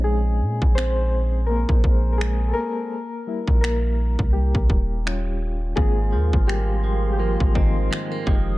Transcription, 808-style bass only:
X:1
M:4/4
L:1/16
Q:"Swing 16ths" 1/4=84
K:Ab
V:1 name="808-style bass" clef=bass
B,,,2 B,, B,,,6 B,,, B,,,4 z2 | z3 B,,,4 C,,2 C,, E,,,6 | A,,,2 E,, A,,,6 A,,,3 z2 F,,,2 |]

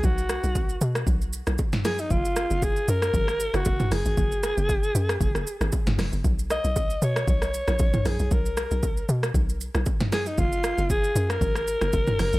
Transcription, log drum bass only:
X:1
M:4/4
L:1/16
Q:"Swing 16ths" 1/4=116
K:Blyd
V:1 name="Log drum bass" clef=bass
B,,,3 B,,,3 B,,2 B,,,3 B,,, z4 | F,,,3 F,,,3 F,,2 G,,,3 F,,, F,,,2 F,,, G,,, | F,,,3 F,,,3 F,,2 F,,, F,,, z G,,, z F,,, E,,, F,,, | B,,,3 B,,,3 B,,2 B,,,3 A,,, A,,,2 A,,, B,,, |
B,,,3 B,,,3 B,,2 B,,,3 B,,, z4 | F,,,3 F,,,3 F,,2 G,,,3 F,,, F,,,2 F,,, G,,, |]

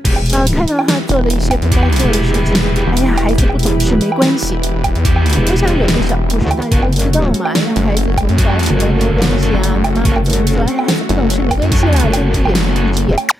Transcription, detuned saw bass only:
X:1
M:4/4
L:1/16
Q:"Swing 16ths" 1/4=144
K:Edor
V:1 name="Detuned saw bass" clef=bass
z8 z2 E,,,3 E,,,2 E,,- | E,,3 z8 E,,,2 E,,,2 E,,, | z8 z2 E,,,3 E,,,2 E,,- | E,,3 z6 E,,,4 z3 |
z8 z2 F,,,3 F,,,2 F,,- | F,,3 z8 F,,,2 F,,,2 F,,, | z8 z2 F,,,3 F,,,2 F,,- | F,,3 z4 F,,,6 z3 |]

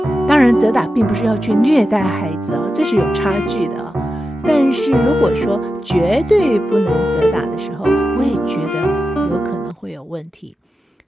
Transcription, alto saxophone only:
X:1
M:4/4
L:1/8
Q:"Swing" 1/4=123
K:Gm
V:1 name="Alto saxophone"
^F6 z2 | z2 D F G F z2 | z2 F A B A z2 | z2 F A B A z2 |
G B, D F G D z2 |]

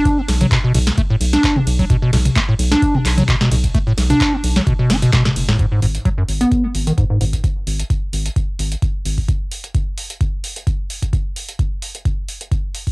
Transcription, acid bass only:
X:1
M:4/4
L:1/16
Q:"Swing 16ths" 1/4=130
K:B
V:1 name="Acid bass" clef=bass
=D B, z F, B,, B,, B,, z =A, =A,, z D2 B, z F, | B,, B,, B,, z =A, =A,, z =D2 B, z F, B,, B,, B,, z | =A, =A,, z =D2 B, z F, B,, B,, D B,, B,, B,, z A,, | G,, G,, G,, z F, F,, z B,2 G, z D, G,, G,, G,, z |
z16 | z16 | z16 |]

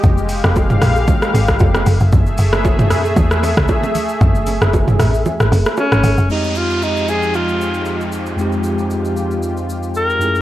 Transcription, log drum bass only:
X:1
M:4/4
L:1/16
Q:"Swing 16ths" 1/4=115
K:Fm
V:1 name="Log drum bass" clef=bass
F,,,3 F,,,3 B,,,3 z A,,,2 F,,,2 _G,,, G,,, | _G,,,2 G,,,4 _G,,2 _F,,3 D,, z4 | _G,,,3 G,,,3 =A,,,2 z _A,,, G,,, z2 A,,, A,,, G,,, | z16 |
z16 |]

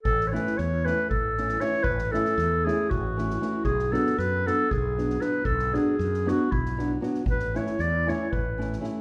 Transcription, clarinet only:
X:1
M:7/8
L:1/16
Q:1/4=116
K:A
V:1 name="Clarinet"
A3/2 c/2 B2 c2 B2 A4 c2 | B2 A4 G2 F6 | G2 A2 B2 A2 G4 B2 | A2 G4 F2 E4 z2 |
B2 c2 d2 c2 B4 z2 |]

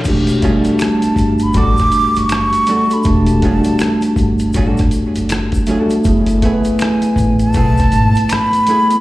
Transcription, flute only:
X:1
M:4/4
L:1/16
Q:"Swing 16ths" 1/4=80
K:Edor
V:1 name="Flute"
z4 a3 b d'3 c'4 b | a8 z8 | z4 ^g3 a4- a b4 |]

